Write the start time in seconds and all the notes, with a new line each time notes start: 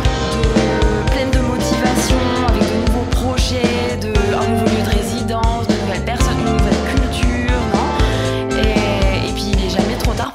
0.05 C2 C3 A#3 D#4 A#4 C5 G5, kick, crash
0.31 C2, closed hi-hat
0.44 kick, closed hi-hat
0.56 C2 D#4 A#4 C5 G5, snare, closed hi-hat
0.82 C2, kick, closed hi-hat
1.07 kick, closed hi-hat
1.33 C2, kick, closed hi-hat
1.59 C2 D5 G5, snare
1.72 G5 C6, snare
1.85 C2, snare
1.97 F5 A#5, snare
2.10 F1 C4 F4 A4 E5, kick, crash
2.35 F1 C4 F4 A4 E5, closed hi-hat
2.49 kick
2.61 F1, snare, closed hi-hat
2.87 F1, kick, closed hi-hat
3.12 F1, kick, closed hi-hat
3.38 F1, kick, closed hi-hat
3.64 F1, snare, closed hi-hat
3.89 F#1, closed hi-hat
4.14 G1 G2 A#3 G4 A4 F5, kick, closed hi-hat
4.41 G1 A3 G4 A4 F5, closed hi-hat
4.47 A#3
4.66 G1, snare, closed hi-hat
4.92 G1, kick, closed hi-hat
5.18 G1, closed hi-hat
5.43 G1, kick, closed hi-hat
5.69 G1, snare, closed hi-hat
5.95 C#2, closed hi-hat
6.19 D2 D3 C4 F4 A4 D5, kick, closed hi-hat
6.45 D2 C4 F4 A4 F5, closed hi-hat
6.59 kick, closed hi-hat
6.72 D2, snare, closed hi-hat
6.97 D2, kick, closed hi-hat
7.23 D2, kick, closed hi-hat
7.48 D2 E5 A5, kick, closed hi-hat
7.61 G5 C6
7.73 D2 A5 D6, snare, closed hi-hat
7.86 E5 A5
7.99 A1 A2 C4 G4 A4 E5, kick, closed hi-hat
8.12 closed hi-hat
8.25 closed hi-hat
8.50 A1 C4 G4 A4 E5, closed hi-hat
8.64 kick
8.76 A1, snare, closed hi-hat
9.02 A1, kick, closed hi-hat
9.28 A1, closed hi-hat
9.53 A1, kick, closed hi-hat
9.79 A1, snare, closed hi-hat
10.04 E1, kick, closed hi-hat
10.17 closed hi-hat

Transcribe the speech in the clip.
de pleine de motivation, avec de nouveaux projets, de un nouveau lieu de résidence, de nouvelles personnes, une nouvelle culture, non? Et, puis il est jamais trop tard